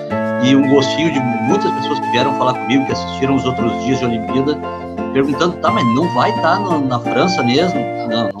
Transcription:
0.00 0.11 D5 soft
0.00 0.10 F5 soft
0.10 2.84 A2 medium
0.10 0.44 E4 medium
0.10 0.45 A4 medium
0.10 0.45 C#5 medium
0.10 0.59 C#5 medium
0.10 0.44 E5 medium
0.10 0.46 A5 medium
0.45 0.63 E4 medium
0.45 0.62 A4 soft
0.45 0.63 E5 medium
0.45 0.61 A5 medium
0.62 0.79 E4 soft
0.62 0.79 A4 soft
0.62 1.16 E5 medium
0.62 0.79 A5 soft
0.79 1.47 A3 soft
0.79 1.47 C#4 soft
0.79 1.48 E4 soft
0.79 1.14 E4 medium
0.79 1.14 A4 medium
0.79 1.15 C#5 medium
0.79 1.14 E5 medium
0.79 1.15 A5 medium
1.14 1.32 E4 medium
1.14 1.32 A4 medium
1.14 1.32 E5 medium
1.14 1.51 G5 medium
1.14 1.31 A5 medium
1.32 1.49 E4 soft
1.32 1.49 A4 soft
1.32 1.49 A5 soft
1.49 2.17 A3 soft
1.49 2.17 C#4 soft
1.49 1.83 E4 medium
1.49 2.17 E4 soft
1.49 1.84 A4 medium
1.49 1.84 C#5 medium
1.49 1.82 E5 medium
1.49 2.01 A5 medium
1.49 1.84 A5 medium
1.83 2.02 E4 soft
1.83 2.02 A4 soft
1.83 2.01 E5 soft
1.83 2.01 A5 medium
2.02 2.18 E4 soft
2.02 2.19 A4 soft
2.02 2.57 A5 medium
2.02 2.19 A5 soft
2.18 2.86 A3 soft
2.18 2.86 C#4 soft
2.18 2.87 E4 soft
2.18 2.54 E4 medium
2.18 2.54 A4 medium
2.18 2.54 C#5 medium
2.18 2.53 E5 medium
2.18 2.54 A5 medium
2.54 2.72 E4 medium
2.54 2.71 A4 medium
2.54 2.71 E5 medium
2.54 2.91 G5 medium
2.54 2.71 A5 medium
2.72 2.90 E4 soft
2.72 2.87 A4 soft
2.72 2.89 A5 soft
2.89 5.63 F2 medium
2.89 3.22 A4 medium
2.89 3.22 C5 medium
2.89 3.23 F5 medium
2.89 4.97 F5 medium
3.23 3.40 A4 medium
3.23 3.40 C5 medium
3.23 3.40 F5 medium
3.41 3.57 C5 soft
3.41 3.57 F5 soft
3.58 4.26 A3 soft
3.58 4.26 C4 soft
3.58 4.26 F4 medium
3.58 3.92 A4 medium
3.58 3.93 C5 medium
3.58 3.93 F5 medium
3.93 4.10 A4 medium
3.93 4.10 C5 medium
3.93 4.09 F5 medium
4.10 4.27 C5 soft
4.10 4.27 F5 soft
4.28 4.95 A3 soft
4.28 4.95 C4 soft
4.28 4.95 F4 soft
4.28 4.61 A4 medium
4.28 4.62 C5 medium
4.28 4.62 F5 medium
4.62 4.80 A4 medium
4.62 4.80 C5 medium
4.62 4.79 F5 medium
4.80 4.97 C5 soft
4.80 4.97 F5 soft
4.97 5.65 A3 soft
4.97 5.65 C4 soft
4.97 5.65 F4 soft
4.97 5.31 A4 medium
4.97 5.32 C5 medium
4.97 5.32 F5 medium
5.32 5.49 A4 medium
5.32 5.49 C5 medium
5.32 5.49 F5 medium
5.50 5.68 C5 soft
5.50 5.67 F5 soft
5.67 8.31 A#2 medium
5.67 6.01 A#4 medium
5.67 6.01 D5 medium
5.67 6.02 F5 medium
5.67 5.99 C6 loud
6.02 6.19 A#4 medium
6.02 6.19 D5 medium
6.02 6.18 F5 medium
6.02 6.67 A#5 medium
6.19 6.36 D5 soft
6.19 6.36 F5 soft
6.35 7.03 A#3 soft
6.35 7.03 D4 soft
6.35 7.03 F4 medium
6.35 6.70 A#4 medium
6.35 6.71 D5 medium
6.35 6.71 F5 medium
6.70 6.88 A#4 medium
6.70 6.88 D5 medium
6.70 6.87 F5 medium
6.70 6.78 A5 medium
6.88 7.05 D5 soft
6.88 7.05 F5 soft
7.04 7.72 A#3 soft
7.04 7.72 D4 soft
7.04 7.73 F4 soft
7.04 7.39 A#4 medium
7.04 7.40 D5 medium
7.04 7.41 F5 medium
7.04 7.53 G5 medium
7.41 7.58 A#4 medium
7.41 7.58 D5 medium
7.41 7.57 F5 medium
7.57 7.74 D5 soft
7.57 8.06 F5 medium
7.57 7.74 F5 soft
7.74 8.31 A#3 soft
7.74 8.31 D4 soft
7.74 8.31 F4 soft
7.74 8.09 A#4 medium
7.74 8.10 D5 medium
7.74 8.10 F5 medium
8.08 8.27 A#4 soft
8.08 8.31 D5 medium
8.08 8.27 D5 medium
8.08 8.25 F5 medium
8.27 8.31 F5 soft

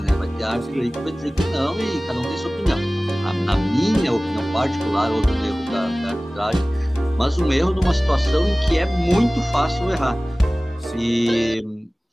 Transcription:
0.08 1.34 D#2 medium
0.08 5.21 D#3 medium
0.08 5.21 A#3 medium
0.08 0.40 C#4 medium
0.08 0.41 F4 medium
0.08 0.41 G4 medium
0.08 5.21 G4 medium
0.08 0.41 A#4 medium
0.08 kick loud
0.08 ride medium
0.50 0.83 C#4 medium
0.50 0.83 F4 medium
0.50 0.83 G4 medium
0.50 0.84 A#4 medium
0.50 ride medium
0.94 1.27 C#4 medium
0.94 1.27 F4 medium
0.94 1.27 G4 medium
0.94 1.27 C#5 medium
0.94 ride medium
1.36 2.62 F2 medium
1.36 1.69 C#4 soft
1.36 1.70 F4 soft
1.36 1.70 G4 soft
1.36 1.70 A#4 medium
1.36 snare loud
1.36 ride medium
1.41 2.64 A#4 medium
1.79 2.12 C#4 soft
1.79 2.12 F4 soft
1.79 2.12 G4 soft
1.79 2.13 A#4 medium
1.79 ride medium
2.22 2.55 C#4 medium
2.22 2.56 F4 medium
2.22 2.56 G4 soft
2.22 2.56 C#5 medium
2.22 ride medium
2.64 3.91 G2 medium
2.64 2.98 C#4 medium
2.64 2.98 F4 soft
2.64 2.98 G4 soft
2.64 2.98 C5 medium
2.64 kick medium
2.64 ride medium
2.68 3.51 F4 medium
3.07 3.40 C#4 medium
3.07 3.41 F4 soft
3.07 3.41 G4 soft
3.07 3.41 C#5 medium
3.07 ride medium
3.51 3.95 D4 medium
3.51 3.84 F4 soft
3.51 3.85 G4 soft
3.51 3.85 A#4 medium
3.51 3.84 C#5 medium
3.51 kick medium
3.51 ride medium
3.94 5.20 F2 medium
3.94 4.38 D4 medium
3.94 4.27 F4 medium
3.94 4.28 G4 medium
3.94 4.28 A#4 medium
3.94 4.27 C#5 medium
3.94 snare medium
3.94 ride medium
4.37 5.23 D4 medium
4.37 4.70 F4 soft
4.37 4.71 G4 soft
4.37 4.71 A#4 medium
4.37 4.70 C#5 soft
4.37 ride medium
4.80 5.13 F4 soft
4.80 5.13 G4 soft
4.80 5.14 A#4 medium
4.80 5.13 C#5 soft
4.80 ride medium
5.23 6.49 D#2 medium
5.23 10.36 A#3 medium
5.23 5.56 D#4 medium
5.23 10.36 D#4 medium
5.23 5.56 F4 medium
5.23 10.36 G4 medium
5.23 5.56 G4 medium
5.23 5.57 A#4 medium
5.23 kick loud
5.23 ride medium
5.28 5.68 C4 medium
5.66 5.99 C#4 medium
5.66 5.99 F4 soft
5.66 6.00 G4 soft
5.66 6.00 C5 medium
5.66 ride medium
5.70 6.10 A#3 loud
6.09 6.42 C#4 medium
6.09 6.42 F4 soft
6.09 6.43 G4 soft
6.09 6.43 A4 medium
6.09 ride medium
6.52 7.78 C#2 medium
6.52 6.85 C#4 medium
6.52 6.85 F4 medium
6.52 6.86 G4 medium
6.52 6.86 A#4 medium
6.52 snare loud
6.52 ride medium
6.95 7.28 C#4 medium
6.95 7.28 F4 medium
6.95 7.28 G4 medium
6.95 7.29 A#4 medium
6.95 ride medium
7.39 7.71 C#4 medium
7.39 7.72 F4 medium
7.39 7.72 G4 medium
7.39 7.72 C5 medium
7.39 ride medium
7.82 9.07 C2 medium
7.82 8.15 D#4 medium
7.82 8.15 F4 medium
7.82 8.15 G4 soft
7.82 8.15 A#4 medium
7.82 8.26 D5 loud
7.82 kick medium
7.82 ride medium
8.24 8.57 C#4 medium
8.24 8.58 F4 soft
8.24 8.58 G4 medium
8.24 8.58 A#4 medium
8.24 ride medium
8.28 8.69 D#5 medium
8.67 9.00 C#4 soft
8.67 9.01 F4 medium
8.67 9.01 G4 soft
8.67 9.02 C5 medium
8.67 10.38 F5 medium
8.67 kick medium
8.67 snare soft
8.67 ride medium
9.10 10.37 A#1 medium
9.10 9.44 C#4 medium
9.10 9.44 F4 medium
9.10 9.44 G4 medium
9.10 9.45 A#4 medium
9.10 snare loud
9.10 ride medium
9.53 9.87 C#4 medium
9.53 9.87 F4 soft
9.53 9.88 G4 soft
9.53 9.88 A#4 medium
9.53 ride medium
9.97 10.30 C#4 medium
9.97 10.30 F4 medium
9.97 10.31 G4 medium
9.97 10.31 A#4 medium
9.97 ride medium
10.40 11.54 D2 medium
10.40 11.54 A3 medium
10.40 11.54 C4 medium
10.40 10.73 D#4 medium
10.40 11.54 D#4 medium
10.40 11.54 F#4 medium
10.40 10.73 F#4 medium
10.40 10.74 A4 medium
10.40 10.74 C5 medium
10.40 kick loud
10.40 ride medium
10.83 11.16 D#4 medium
10.83 11.16 F#4 medium
10.83 11.16 A4 medium
10.83 11.17 D5 medium
10.83 ride medium
11.26 11.54 D#4 medium
11.26 11.54 F#4 soft
11.26 11.54 A4 medium
11.26 11.54 C5 medium
11.26 11.54 D5 medium
11.26 ride medium

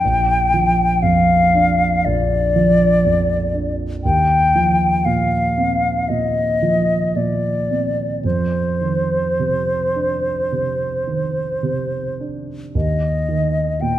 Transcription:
0.00 1.04 G5 soft
0.05 2.01 A#1 soft
0.54 1.33 F3 soft
1.02 1.84 F2 soft
1.02 2.06 F5 soft
1.55 2.36 D4 soft
2.05 4.00 A#1 soft
2.05 3.77 D5 medium
2.56 3.34 F3 soft
3.05 3.84 F2 soft
3.54 4.04 D4 soft
4.04 6.05 D#2 soft
4.04 5.07 G5 medium
4.55 5.36 F3 soft
5.05 5.88 A#2 soft
5.05 6.10 F5 soft
5.58 6.41 C4 soft
6.09 6.94 A#2 soft
6.09 7.18 D#5 medium
6.62 7.48 F3 soft
7.16 8.02 A#2 soft
7.16 8.24 D5 soft
7.71 8.25 C4 soft
8.24 10.48 F2 soft
8.24 12.15 C5 soft
8.81 9.73 D#3 soft
9.39 10.30 C3 soft
9.96 10.85 D4 soft
10.52 11.41 C3 soft
11.07 11.96 D#3 soft
11.63 12.52 C3 soft
12.20 12.75 D4 soft
12.75 13.98 D#2 soft
12.75 13.83 D#5 soft
13.28 13.98 D#3 soft
13.81 13.98 A#2 soft
13.81 13.98 G5 soft

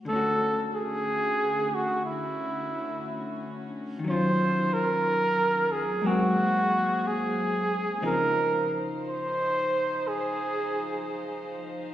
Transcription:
0.03 3.99 D3 soft
0.03 3.98 A3 soft
0.03 5.97 C#4 soft
0.03 3.99 F#4 medium
0.08 4.04 A3 soft
0.08 0.69 A4 medium
0.13 4.07 C#4 soft
0.13 4.09 F#4 soft
0.75 1.76 G#4 medium
1.75 2.05 F#4 medium
2.06 3.66 E4 medium
3.99 6.00 D#3 soft
3.99 5.99 D#3 medium
3.99 7.96 F#3 soft
3.99 5.99 F4 medium
4.04 6.03 F#3 soft
4.04 6.04 C#4 soft
4.09 6.06 F4 soft
4.09 4.75 C5 medium
4.74 5.73 A#4 medium
5.72 6.09 G#4 medium
6.02 8.01 G#2 soft
6.02 8.02 F#3 soft
6.02 7.99 A#3 soft
6.02 8.02 A#3 soft
6.02 7.99 C4 medium
6.02 7.99 G#4 medium
6.06 8.01 C4 soft
6.06 7.09 F#4 medium
7.07 8.04 G#4 medium
8.02 11.94 C#3 soft
8.02 11.94 F3 medium
8.02 11.94 F3 soft
8.02 11.94 C4 soft
8.02 11.94 D#4 medium
8.02 11.94 D#4 soft
8.02 11.94 C5 medium
8.06 8.81 A#4 medium
9.09 10.09 C5 medium
10.07 11.70 G#4 medium

